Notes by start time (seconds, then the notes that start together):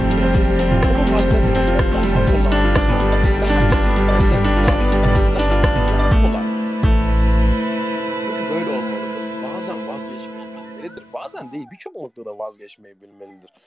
Already playing: F1 F3 G3 C4 F4 G4 C5
0.00 A3
0.07 G3 A4
0.11 closed hi-hat
0.23 C5
0.35 G3, kick, closed hi-hat
0.47 G3
0.59 C4, closed hi-hat
0.71 F4, mid tom
0.83 C4, kick, cross-stick
0.95 A3
1.07 G3, closed hi-hat
1.19 C5, closed hi-hat
1.31 G3, kick, closed hi-hat
1.43 G3, mid tom
1.55 C4, closed hi-hat
1.67 F4, closed hi-hat
1.79 C4, kick, cross-stick, closed hi-hat
1.92 A3
2.03 G3, closed hi-hat
2.15 C5, mid tom
2.27 G1 G3, kick, closed hi-hat
2.40 G3
2.52 D4, closed hi-hat
2.61 D4 F4
2.75 D4, kick, cross-stick
2.88 B3, mid tom
3.00 G3, closed hi-hat
3.12 D5, closed hi-hat
3.23 G3, kick, closed hi-hat
3.37 G3
3.48 D4, closed hi-hat
3.60 F4, closed hi-hat, mid tom
3.72 D4, kick, cross-stick, closed hi-hat
3.85 B3
3.96 G3, closed hi-hat
4.01 B4
4.08 D5
4.20 G3, kick, closed hi-hat
4.33 G3, mid tom
4.45 D4, closed hi-hat
4.56 F4
4.68 D4, kick, cross-stick
4.80 B3
4.92 G3, closed hi-hat
5.03 D5, closed hi-hat, mid tom
5.15 G3, kick, closed hi-hat
5.27 G3
5.39 D4, closed hi-hat
5.51 F4, closed hi-hat
5.63 D4, kick, cross-stick, closed hi-hat
5.76 B3, mid tom
5.87 G3, closed hi-hat
5.99 D5
6.11 A1 A3, kick
6.19 E4
6.27 B4
6.33 C5
6.83 A1 A3, kick